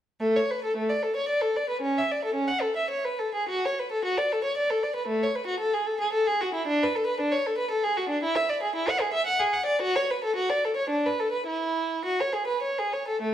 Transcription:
violin
0.20 A3
0.37 C#5
0.51 B4
0.64 A4
0.77 A3
0.89 D5
1.03 A4
1.17 C#5
1.29 D5
1.41 A4
1.56 D5
1.70 B4
1.82 C#4
1.98 E5
2.12 D5
2.25 A4
2.35 C#4
2.48 F#5
2.61 A4
2.77 E5
2.90 C#5
3.05 B4
3.19 A4
3.35 G#4
3.49 F#4
3.66 C#5
3.79 B4
3.92 A4
4.05 F#4
4.18 D5
4.33 A4
4.44 C#5
4.57 D5
4.70 A4
4.83 D5
4.96 B4
5.08 A3
5.23 C#5
5.36 B4
5.47 F#4
5.60 A4
5.73 G#4
5.87 A4
6.01 G#4
6.13 A4
6.27 G#4
6.41 F#4
6.54 E4
6.67 D4
6.83 B4
6.95 A4
7.06 B4
7.20 D4
7.32 C#5
7.46 A4
7.58 B4
7.71 A4
7.84 G#4
7.97 F#4
8.09 D4
8.23 E4
8.36 E5
8.50 D5
8.63 G#4
8.75 E4
8.89 F#5
9.01 G#4
9.13 E5
9.26 F#5
9.40 G#4
9.53 F#5
9.66 D5
9.82 F#4
9.96 C#5
10.11 B4
10.24 A4
10.36 F#4
10.50 D5
10.64 A4
10.77 C#5
10.90 D4
11.06 B4
11.20 A4
11.32 B4
11.47 E4
12.06 F#4
12.20 C#5
12.33 G#4
12.47 B4
12.63 C#5
12.79 G#4
12.93 C#5
13.08 A4
13.21 A3

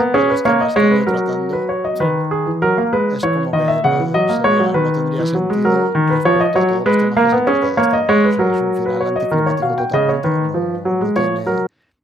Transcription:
grand piano
0.00 B3
0.14 C#4 G#4
0.30 B4
0.45 A#3 C#5
0.61 D#5
0.76 G#3 C#5
0.91 B4
1.06 F#3 A#4
1.53 B4
1.69 C#5
1.84 D#5
2.00 D#3 B4
2.31 G#4
2.46 E3
2.62 F#3 A#4
2.78 A#3
2.93 G#3 B4
3.23 E3 C#5
3.53 D#3 D#5
3.68 E5
3.84 C#3 F#5
4.00 E3
4.14 F#3 D#5
4.29 A#3
4.44 G#3 C#5
4.59 F#3
4.74 D#3 B4
5.19 E3
5.34 F#3
5.50 G#3
5.65 F#3 A#4
5.95 D#3
6.10 B4
6.25 F3 C#5
6.40 D#5
6.55 F#3 C#5
6.86 G#3 B4
7.17 A#3 A#4
7.32 B3
7.47 C#4 G#4
7.62 B4
7.77 A#3 C#5
7.93 D#5
8.09 G#3 C#5
8.25 B4
8.39 F#3 A#4
8.86 B4
9.01 C#5
9.16 D#5
9.31 D#3 A#4
9.46 C#5
9.62 B2 F5
9.78 G5
9.93 C#3 D#5
10.09 C#5
10.24 D#3 B4
10.54 F3
10.85 F#3
11.01 G#3
11.16 F3 C#5
11.46 F#3 A#4

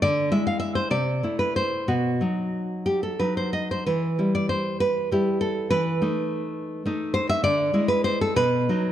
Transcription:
nylon-string guitar
0.02 D3 D5
0.32 G#3 E4 E5
0.47 F5
0.60 E5
0.75 C5
0.91 C3 D5
1.23 A3 E4
1.39 B4
1.56 C5
1.88 B2 F#4
2.21 F#3 D#4
2.86 G4
3.03 A4
3.19 F#3 D#4 B4
3.37 C5
3.53 D#5
3.71 C5
3.86 E3 B4
4.19 G3 E4
4.35 D5
4.49 C5
4.80 B4
5.11 G3 E4 G4
5.41 A4
5.70 E3 B4
6.02 A3 D#4
6.86 A3 D#4
7.14 C5
7.29 E5
7.44 D3 D5
7.74 G#3 E4
7.88 B4
8.04 C5
8.21 A4
8.36 B2 B4
8.69 F#3 D#4

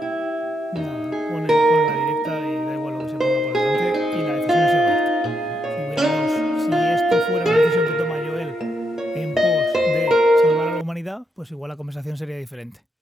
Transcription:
steel-string acoustic guitar
Already playing: G3 G4
0.02 E4
0.76 F2 D#4
1.12 G#4
1.49 A#4
1.88 G#3
2.25 D#4
3.00 F2
3.20 C5
3.55 G#4
3.74 C4
3.94 D#4
4.13 G#3
4.49 F4
4.88 D#4
5.24 A#2 G#4
5.64 C#5
5.97 D#4
6.36 A#3
6.72 F4
7.11 A#4
7.46 A#2 A#4
7.87 F4
8.61 A#3
8.98 C#5
9.37 D#5
9.75 F2 C5
10.11 A#4
10.50 D#4

